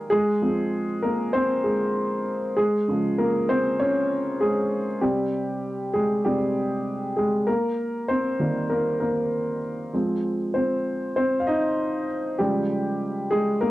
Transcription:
upright piano
Already playing: G#3 A#3 G#4 A#4
0.10 G#3 G#4
0.42 F3 G#3 C4
1.02 A#3 A#4
1.33 C4 C5
1.64 G#3 G#4
2.57 G#3 G#4
2.88 C#3 F3 G#3
3.18 A#3 A#4
3.49 C4 C5
3.80 C#4 C#5
4.40 G#3 G#4
5.01 C3 G3 C4 G4
5.94 G#3 G#4
6.25 C3 G3 C4 G4
7.16 G#3 G#4
7.47 A#3 A#4
8.08 C4 C5
8.39 D#3 G3 A#3
8.70 A#3 A#4
9.00 A#3 A#4
9.93 F3 G#3 C4
10.54 C4 C5
11.16 C4 C5
11.40 F5
11.47 D#4 D#5
12.39 C#3 F3 G3 G#3 G4
13.31 G#3 G#4
13.61 A#3 A#4

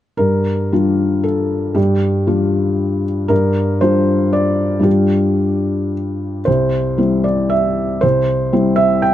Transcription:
felt piano
0.17 G2 A#4
0.73 G3 D4 F4
1.24 A4
1.75 G2 G4
2.27 G3 D4 F4
3.28 G2 A#4
3.81 G3 D4 F4 C5
4.33 D5
4.79 G2 G3 D4 F4 G4
6.45 C2 C5
6.98 G3 C4 E4
7.24 D5
7.50 E5
8.01 C2 C5
8.53 G3 C4 E4
8.76 E5
9.02 G5

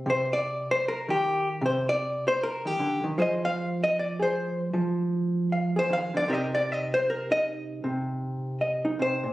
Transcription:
hollow-body jazz guitar
Already playing: C4
0.06 C3 C5
0.33 D5
0.71 C5
0.88 A#4
1.08 D#3 G4
1.61 C3
1.66 C5
1.89 D5
2.28 C5
2.43 A#4
2.65 D#3 G4
2.79 D3
3.04 D#3
3.18 F3 G#4 C5 D#5
3.45 F5
3.84 D#5
3.99 D5
4.20 G#4 C5
4.73 F3
5.52 F5
5.76 G#4 C5
5.90 D#3 F5
6.14 D3 D5
6.28 C3 D#4 G4 A#4
6.33 D#5
6.55 D5
6.72 D#5
6.94 C5
7.10 A#4
7.31 D#4 D#5
7.84 C3
8.61 D#5
8.85 D#4
8.99 C3 C5
9.24 A#2

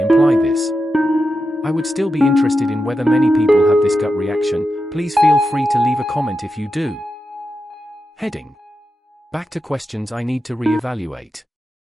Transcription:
synth bell
Already playing: C#5 D#5
0.10 E4
0.94 D#4
2.21 C#4
3.06 D#4
3.48 G#4
5.17 G#5
10.66 D#4

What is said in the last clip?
imply this. I would still be interested in whether many people have this gut reaction, please feel free to leave a comment if you do. Heading. Back to questions I need to re-evaluate.